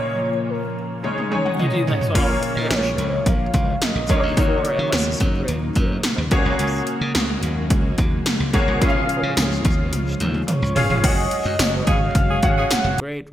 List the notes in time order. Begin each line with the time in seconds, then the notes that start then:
Already playing: A#2 C#3 F3 A#3 C#4 F4 C#5
0.50 A#4
1.03 C#3 D#3 G#3 C#4 D#4 C#5, high tom
1.18 high tom
1.31 G#3 C#4 D#4 C#5 G#5, mid tom
1.45 F#5, mid tom
1.59 D#5, mid tom
1.73 mid tom
1.87 C#5, floor tom
2.01 floor tom
2.14 A#1 A#2 C#3 F3 A#3 C#4 F4 C#5, kick, closed hi-hat, crash
2.43 closed hi-hat
2.57 A#2
2.70 A#1 C#5, snare, closed hi-hat
2.98 C#2, closed hi-hat
3.26 A#1 F5, kick, closed hi-hat
3.54 C#2, kick, closed hi-hat
3.82 D#5, snare, closed hi-hat
3.95 A#1
4.09 C#2 A#3 C#4 F4 C#5, kick, closed hi-hat
4.23 D2
4.37 D#2 D#3 F#3 A#3 D#4 F#4 C#5, kick, closed hi-hat
4.65 C#5, closed hi-hat
4.79 D#3
4.92 D#2, snare, closed hi-hat
5.20 F#2, kick, closed hi-hat
5.48 D#2, closed hi-hat
5.75 F#2, kick, closed hi-hat
6.03 snare, closed hi-hat
6.18 D#2
6.31 C#2 C#3 G#3 A#3 F#4 G#4 C#5, kick, closed hi-hat
6.46 C2
6.59 C#2, closed hi-hat
6.87 closed hi-hat
7.01 C#3
7.15 C#2, snare, closed hi-hat
7.43 D#2, closed hi-hat
7.70 C#2, kick, closed hi-hat
7.98 D#2, kick, closed hi-hat
8.26 snare, closed hi-hat
8.40 C#2
8.53 B1 A#3 F#4 G#4 C#5, kick, closed hi-hat
8.68 C2
8.81 C#2 C#3 F3 C#4 F4 G#4 E5, kick, closed hi-hat
8.89 F5
9.09 closed hi-hat
9.23 C#3
9.37 C#2, snare, closed hi-hat, tambourine
9.65 D#2, kick, closed hi-hat
9.93 C#2, closed hi-hat, high tom
10.20 D#2, closed hi-hat, mid tom
10.34 mid tom
10.48 C#5, closed hi-hat, mid tom
10.62 C#2
10.75 E1 C#4 F4 G#4 F5, floor tom, open hi-hat
10.90 F1, floor tom
11.04 F#1 C#3 F#3 G#3 C#4 F#4 G#4 D#5 F#5, kick, closed hi-hat, crash
11.31 closed hi-hat
11.45 F#2
11.59 F#1, snare, closed hi-hat, tambourine
11.87 G#1 C#4 G#4 F5, kick, closed hi-hat
12.15 F#1, kick, closed hi-hat
12.29 C#4 G#4
12.42 G#1 C#4 F#4 G#4 F#5, kick, closed hi-hat
12.57 C#4 G#4
12.71 F#5, snare, closed hi-hat, tambourine
12.84 F#1